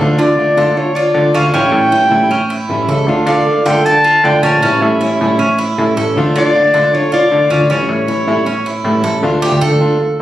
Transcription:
Already playing: cuban tres A4
0.00 analog synth bass D2, steel-string acoustic guitar D3 A3 D4 F4
0.18 analog synth bass D3, nylon-string guitar F4, clarinet D5, cuban tres D5
0.38 steel-string acoustic guitar D3 A3 D4 F4
0.57 analog synth bass D3, steel-string acoustic guitar A3 D4 F4, cuban tres A4
0.77 nylon-string guitar F4, clarinet C#5, muted steel-string acoustic guitar stroke
0.95 nylon-string guitar F4, cuban tres F4, clarinet D5
1.14 analog synth bass D3, steel-string acoustic guitar D3 A3 D4 F4
1.34 analog synth bass D2, cuban tres C#4, nylon-string guitar A4, clarinet F5
1.53 analog synth bass A1, steel-string acoustic guitar E3 G3 C#4 E4, cuban tres C#4, nylon-string guitar C#5, clarinet G5
1.72 analog synth bass A2
1.92 steel-string acoustic guitar E3 G3 C#4 E4, cuban tres E4
2.11 analog synth bass A2, steel-string acoustic guitar G3 C#4 E4
2.31 cuban tres C#4, muted steel-string acoustic guitar stroke
2.50 cuban tres E4
2.69 analog synth bass A1, steel-string acoustic guitar E3 G3 C#4 E4
2.88 analog synth bass C#2, cuban tres A4
3.07 analog synth bass D2, steel-string acoustic guitar D3 A3 D4 F4
3.26 analog synth bass D3, nylon-string guitar A4, cuban tres D5, clarinet F5
3.46 steel-string acoustic guitar D3 A3 D4 F4
3.66 analog synth bass D3, steel-string acoustic guitar A3 D4 F4, cuban tres A4, nylon-string guitar A#4, clarinet G5
3.85 nylon-string guitar D5, clarinet A5, muted steel-string acoustic guitar stroke
4.04 cuban tres F4
4.24 analog synth bass D3, steel-string acoustic guitar D3 A3 D4 F4, nylon-string guitar D5, clarinet G5
4.43 analog synth bass A#1, cuban tres C#4, nylon-string guitar C#5, clarinet A5
4.62 analog synth bass A1, steel-string acoustic guitar E3 G3 C#4 E4, cuban tres C#4
4.82 analog synth bass A2, nylon-string guitar G4, clarinet E5
5.01 steel-string acoustic guitar E3 G3 C#4 E4, cuban tres E4
5.21 analog synth bass A2, steel-string acoustic guitar G3 C#4 E4
5.39 cuban tres C#4, muted steel-string acoustic guitar stroke
5.58 cuban tres E4
5.78 analog synth bass A2, steel-string acoustic guitar E3 G3 C#4 E4
5.97 analog synth bass A1, cuban tres A4
6.16 analog synth bass D2, steel-string acoustic guitar D3 A3 D4 F4
6.36 analog synth bass D3, nylon-string guitar F4, cuban tres D5, clarinet D5
6.55 steel-string acoustic guitar D3 A3 D4 F4
6.74 analog synth bass D3, steel-string acoustic guitar A3 D4 F4, cuban tres A4
6.93 nylon-string guitar F4, clarinet C#5, muted steel-string acoustic guitar stroke
7.12 cuban tres F4, nylon-string guitar F4, clarinet D5
7.31 analog synth bass D3, steel-string acoustic guitar D3 A3 D4 F4
7.50 analog synth bass D2, cuban tres C#4, nylon-string guitar F4, clarinet D5
7.69 analog synth bass A1, steel-string acoustic guitar E3 G3 C#4 E4, cuban tres C#4, nylon-string guitar E4, clarinet C#5
7.89 analog synth bass A2
8.07 steel-string acoustic guitar E3 G3 C#4 E4, cuban tres E4
8.27 analog synth bass A2, steel-string acoustic guitar G3 C#4 E4
8.46 cuban tres C#4, muted steel-string acoustic guitar stroke
8.66 cuban tres E4
8.84 analog synth bass A2, steel-string acoustic guitar E3 G3 C#4 E4
9.04 analog synth bass A1, cuban tres A4
9.22 analog synth bass D2, steel-string acoustic guitar D3 A3 D4 F4
9.42 cuban tres G4
9.52 analog synth bass D2
9.61 steel-string acoustic guitar D3 A3 D4 F4, cuban tres A4
9.71 analog synth bass D2
9.81 steel-string acoustic guitar A3 D4 F4
10.00 muted steel-string acoustic guitar stroke

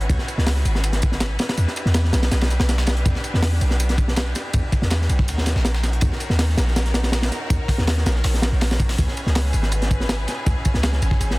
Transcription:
Already playing: string section C#4 E4 F#4 B4
0.01 closed hi-hat
0.09 808-style bass C#2, kick, ride, tambourine
0.19 snare
0.28 ride, tambourine
0.38 808-style bass C#2, snare
0.47 snare, open hi-hat, ride
0.56 snare
0.65 808-style bass G#1, ride, tambourine
0.75 snare
0.84 ride, tambourine
0.93 snare, closed hi-hat
1.02 kick, ride, tambourine
1.12 snare
1.20 snare, ride, tambourine
1.39 snare, ride, tambourine
1.49 snare, ride
1.57 808-style bass E2, string section D4 G4, ride, tambourine
1.68 snare
1.76 ride, tambourine
1.86 808-style bass E2, snare
1.94 snare, ride, tambourine
2.04 snare
2.13 808-style bass B1, snare, ride, tambourine
2.23 snare, ride
2.31 808-style bass B1, snare, ride, tambourine
2.41 snare, ride
2.50 snare, ride, tambourine
2.60 808-style bass B1, snare, ride
2.69 snare, ride, tambourine
2.78 snare, ride
2.87 snare, ride, tambourine
2.97 closed hi-hat
3.05 808-style bass E2, kick, ride, tambourine
3.15 snare
3.24 ride, tambourine
3.34 808-style bass E2, snare
3.42 snare, open hi-hat, ride
3.52 snare
3.61 808-style bass B1, ride, tambourine
3.71 snare
3.80 ride, tambourine
3.89 snare, closed hi-hat
3.98 kick, ride, tambourine
4.08 snare
4.16 snare, ride, tambourine
4.35 snare, ride, tambourine
4.53 808-style bass E2, kick, ride, tambourine
4.72 kick, ride, tambourine
4.82 808-style bass E2, snare
4.91 snare, ride, tambourine
5.01 snare
5.09 808-style bass B1, ride, tambourine
5.19 kick, snare
5.28 808-style bass D#2, string section C#4 D#4 F#4 A#4, ride, tambourine
5.38 snare
5.46 snare, ride, tambourine
5.56 808-style bass A#1, snare
5.65 snare, ride, tambourine
5.74 snare
5.83 snare, ride, tambourine
5.93 closed hi-hat
6.01 808-style bass D#2, kick, ride, tambourine
6.12 snare
6.20 ride, tambourine
6.30 808-style bass D#2, snare
6.39 snare, open hi-hat, ride
6.49 snare
6.57 808-style bass A#1, snare, ride, tambourine
6.68 snare
6.76 snare, ride, tambourine
6.86 snare, closed hi-hat
6.94 snare, ride, tambourine
7.03 snare, ride
7.12 snare, ride, tambourine
7.22 snare, ride
7.31 snare, ride, tambourine
7.50 808-style bass D#2, kick, ride, tambourine
7.68 kick, snare, open hi-hat, ride
7.78 808-style bass D#2, snare
7.87 snare, open hi-hat, ride
7.97 snare
8.06 808-style bass A#1, snare, ride, tambourine
8.15 snare
8.24 808-style bass A#1, snare, open hi-hat, ride
8.34 snare
8.42 snare, ride, tambourine
8.52 808-style bass A#1, snare
8.61 snare, open hi-hat, ride
8.71 snare, ride
8.80 808-style bass A#1, kick, ride, tambourine
8.89 snare, open hi-hat
8.98 808-style bass C#2, string section E4 G#4 B4, kick, ride, tambourine
9.08 snare
9.17 ride, tambourine
9.26 808-style bass C#2, snare
9.35 snare, open hi-hat, ride
9.45 snare
9.53 808-style bass G#1, ride, tambourine
9.63 snare
9.72 ride, tambourine
9.82 snare, closed hi-hat
9.91 kick, ride, tambourine
10.00 snare
10.09 snare, ride, tambourine
10.28 snare, ride, tambourine
10.46 808-style bass C#2, kick, ride, tambourine
10.65 kick, ride, tambourine
10.74 808-style bass C#2, snare
10.83 snare, ride, tambourine
10.93 snare
11.02 808-style bass G#1, ride, tambourine
11.11 kick, snare
11.20 808-style bass G#1, string section C#5, ride, tambourine
11.31 snare

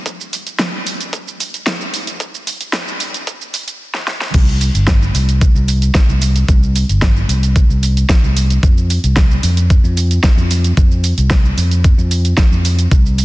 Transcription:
0.06 kick, closed hi-hat, shaker
0.21 shaker
0.33 open hi-hat, shaker
0.47 closed hi-hat, shaker
0.59 kick, snare, closed hi-hat, shaker
0.87 open hi-hat, shaker
1.01 closed hi-hat, shaker
1.13 kick, closed hi-hat, shaker
1.28 shaker
1.40 open hi-hat, shaker
1.54 closed hi-hat, shaker
1.66 kick, snare, closed hi-hat, shaker
1.81 shaker
1.94 open hi-hat, shaker
2.07 closed hi-hat, shaker
2.20 kick, closed hi-hat, shaker
2.35 shaker
2.47 open hi-hat, shaker
2.61 closed hi-hat, shaker
2.73 kick, snare, closed hi-hat, shaker
2.88 shaker
3.00 open hi-hat, shaker
3.14 closed hi-hat, shaker
3.27 kick, closed hi-hat, shaker
3.41 shaker
3.54 open hi-hat, shaker
3.68 closed hi-hat, shaker
3.94 snare
4.07 snare
4.21 snare
4.34 fingered electric bass C2, kick, closed hi-hat, crash, shaker
4.48 shaker
4.61 open hi-hat, shaker
4.74 fingered electric bass G1, closed hi-hat, shaker
4.87 kick, snare, closed hi-hat, shaker
5.02 shaker
5.14 fingered electric bass C2, open hi-hat, shaker
5.29 closed hi-hat, shaker
5.41 kick, closed hi-hat, shaker
5.55 fingered electric bass C2, shaker
5.68 open hi-hat, shaker
5.82 closed hi-hat, shaker
5.95 kick, snare, closed hi-hat, shaker
6.09 fingered electric bass C2, shaker
6.22 open hi-hat, shaker
6.36 closed hi-hat, shaker
6.49 fingered electric bass C2, kick, closed hi-hat, shaker
6.63 shaker
6.76 open hi-hat, shaker
6.89 fingered electric bass G1, closed hi-hat, shaker
7.02 kick, snare, closed hi-hat, shaker
7.17 shaker
7.29 fingered electric bass C2, open hi-hat, shaker
7.43 closed hi-hat, shaker
7.56 kick, closed hi-hat, shaker
7.69 fingered electric bass C2, shaker
7.83 open hi-hat, shaker
7.97 closed hi-hat, shaker
8.09 kick, snare, closed hi-hat, shaker
8.23 fingered electric bass C2, shaker
8.37 open hi-hat, shaker
8.50 closed hi-hat, shaker
8.63 fingered electric bass F2, kick, closed hi-hat, shaker
8.78 shaker
8.90 open hi-hat, shaker
9.04 fingered electric bass C2, closed hi-hat, shaker
9.16 kick, snare, closed hi-hat, shaker
9.31 shaker
9.43 fingered electric bass F2, open hi-hat, shaker
9.57 closed hi-hat, shaker
9.70 kick, closed hi-hat, shaker
9.84 fingered electric bass F2, shaker
9.97 open hi-hat, shaker
10.11 closed hi-hat, shaker
10.23 kick, snare, closed hi-hat, shaker
10.37 fingered electric bass F2, shaker
10.51 open hi-hat, shaker
10.64 closed hi-hat, shaker
10.77 fingered electric bass F2, kick, closed hi-hat, shaker
10.91 shaker
11.04 open hi-hat, shaker
11.18 fingered electric bass C2, closed hi-hat, shaker
11.30 kick, snare, closed hi-hat, shaker
11.45 shaker
11.57 fingered electric bass F2, open hi-hat, shaker
11.71 closed hi-hat, shaker
11.84 kick, closed hi-hat, shaker
11.98 fingered electric bass F2, shaker
12.11 open hi-hat, shaker
12.25 closed hi-hat, shaker
12.37 kick, snare, closed hi-hat, shaker
12.52 fingered electric bass F2, shaker
12.65 open hi-hat, shaker
12.79 closed hi-hat, shaker
12.91 fingered electric bass C2, kick, closed hi-hat, shaker
13.06 shaker
13.18 open hi-hat, shaker

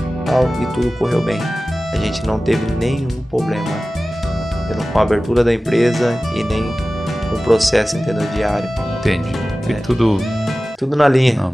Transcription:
Already playing: fingered electric bass E2
0.00 tonewheel organ G3 B3 D4 F#4
0.26 clean electric guitar E3 G3 D4 F#4, harmonica G4, snare, closed hi-hat
0.42 fingered electric bass E2, harmonica A4, kick, closed hi-hat
0.54 closed hi-hat
0.70 harmonica B4, closed hi-hat
0.82 kick, closed hi-hat
1.03 harmonica D5
1.11 fingered electric bass E3, closed hi-hat
1.30 harmonica E5
1.40 clean electric guitar E3 G3 D4 F#4, harmonica G5, snare, closed hi-hat
1.56 snare, closed hi-hat
1.68 fingered electric bass E2, harmonica E5, closed hi-hat
1.96 fingered electric bass E2, tonewheel organ G3 B3 D4 F#4, kick, closed hi-hat
2.24 fingered electric bass E2, tonewheel organ G3 B3 D4 F#4, kick, closed hi-hat
2.53 clean electric guitar E3 G3 D4 F#4, snare, closed hi-hat
2.69 fingered electric bass E2, kick, closed hi-hat
2.81 closed hi-hat
2.97 closed hi-hat
3.10 kick, closed hi-hat
3.38 fingered electric bass E3, harmonica G4, closed hi-hat
3.55 harmonica B4
3.66 clean electric guitar E3 G3 D4 F#4, harmonica E5, snare, closed hi-hat
3.82 closed hi-hat
3.95 fingered electric bass E2, harmonica E5, closed hi-hat
4.11 snare
4.23 fingered electric bass E2, tonewheel organ G3 B3 D4 F#4, kick, closed hi-hat
4.51 fingered electric bass E2, tonewheel organ G3 B3 D4 F#4, kick, closed hi-hat
4.80 clean electric guitar E3 G3 D4 F#4, snare, closed hi-hat
4.95 fingered electric bass E2, kick, closed hi-hat
5.08 closed hi-hat
5.24 closed hi-hat
5.36 kick, closed hi-hat
5.65 fingered electric bass E3, harmonica E5, closed hi-hat
5.94 clean electric guitar E3 G3 D4 F#4, snare, closed hi-hat
6.10 closed hi-hat
6.23 fingered electric bass E2, harmonica D5, closed hi-hat
6.50 fingered electric bass E2, tonewheel organ G3 B3 D4 F#4, harmonica D5, kick, closed hi-hat
6.78 fingered electric bass E2, tonewheel organ G3 B3 D4 F#4, kick, closed hi-hat
7.07 clean electric guitar E3 G3 D4 F#4, harmonica D5, snare, closed hi-hat
7.22 fingered electric bass E2, kick, closed hi-hat
7.35 harmonica E5, snare, closed hi-hat
7.51 closed hi-hat
7.63 harmonica E5, kick, closed hi-hat
7.92 fingered electric bass E3, harmonica E5, closed hi-hat
8.20 clean electric guitar E3 G3 D4 F#4, snare, closed hi-hat
8.36 kick, closed hi-hat
8.48 fingered electric bass B1, closed hi-hat
8.76 fingered electric bass A1, tonewheel organ G3 B3 C4 E4, string section G4 B4 C5, kick, closed hi-hat
9.05 fingered electric bass A1, tonewheel organ G3 B3 C4 E4, kick, closed hi-hat
9.22 snare
9.34 clean electric guitar A3 C4 G4 B4, snare, closed hi-hat
9.50 fingered electric bass A1, kick, closed hi-hat
9.62 string section B4 C5, closed hi-hat
9.78 string section G4 B4 D5, closed hi-hat
9.91 kick, closed hi-hat
10.19 fingered electric bass A2, harmonica E5, closed hi-hat
10.47 clean electric guitar A3 C4 G4 B4, snare, closed hi-hat
10.64 snare, closed hi-hat

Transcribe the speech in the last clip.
tal, e tudo correu bem. A gente não teve nenhum problema entendeu? com a abertura da empresa e nem com o processo, entendeu? diário. Entendi. Foi é. tudo... Tudo na linha, Normal.